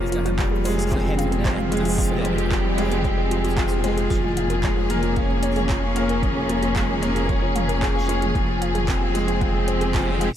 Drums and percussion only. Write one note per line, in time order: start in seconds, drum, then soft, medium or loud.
0.12 closed hi-hat medium
0.26 closed hi-hat soft
0.26 mid tom medium
0.38 kick loud
0.38 clap medium
0.38 closed hi-hat soft
0.65 closed hi-hat medium
0.79 closed hi-hat soft
0.92 kick loud
0.92 closed hi-hat soft
0.92 mid tom medium
1.19 closed hi-hat medium
1.32 closed hi-hat soft
1.45 kick loud
1.45 clap medium
1.45 closed hi-hat soft
1.59 mid tom medium
1.72 closed hi-hat medium
1.85 closed hi-hat soft
1.98 kick loud
1.98 closed hi-hat soft
2.25 closed hi-hat medium
2.25 mid tom medium
2.38 closed hi-hat soft
2.51 kick loud
2.51 clap medium
2.51 closed hi-hat soft
2.78 closed hi-hat medium
2.92 closed hi-hat soft
2.92 mid tom medium
3.04 kick medium
3.04 closed hi-hat soft
3.31 closed hi-hat medium
3.45 closed hi-hat soft
3.57 kick loud
3.57 clap medium
3.57 closed hi-hat soft
3.57 mid tom medium
3.84 closed hi-hat medium
3.98 closed hi-hat soft
4.10 kick loud
4.10 closed hi-hat soft
4.24 mid tom medium
4.37 closed hi-hat medium
4.50 closed hi-hat soft
4.63 kick loud
4.63 clap medium
4.63 closed hi-hat soft
4.90 closed hi-hat medium
4.90 mid tom medium
5.03 closed hi-hat soft
5.16 kick loud
5.16 closed hi-hat soft
5.43 closed hi-hat medium
5.56 closed hi-hat soft
5.56 mid tom medium
5.69 kick loud
5.69 clap loud
5.69 closed hi-hat soft
5.96 closed hi-hat medium
6.09 closed hi-hat soft
6.23 kick loud
6.23 closed hi-hat soft
6.23 mid tom medium
6.49 closed hi-hat medium
6.63 closed hi-hat soft
6.76 kick loud
6.76 clap medium
6.76 closed hi-hat soft
6.89 mid tom medium
7.03 closed hi-hat medium
7.16 closed hi-hat soft
7.29 kick loud
7.29 closed hi-hat soft
7.56 closed hi-hat medium
7.56 mid tom medium
7.69 closed hi-hat soft
7.82 kick loud
7.82 clap medium
7.82 closed hi-hat soft
8.09 closed hi-hat medium
8.22 closed hi-hat soft
8.22 mid tom medium
8.35 kick loud
8.35 closed hi-hat soft
8.62 closed hi-hat medium
8.75 closed hi-hat soft
8.75 mid tom medium
8.88 kick loud
8.88 clap loud
8.88 closed hi-hat soft
9.15 closed hi-hat medium
9.28 closed hi-hat soft
9.41 kick loud
9.41 closed hi-hat soft
9.41 mid tom medium
9.68 closed hi-hat medium
9.81 closed hi-hat soft
9.94 kick loud
9.94 clap loud
9.94 closed hi-hat soft
10.08 mid tom medium
10.21 closed hi-hat medium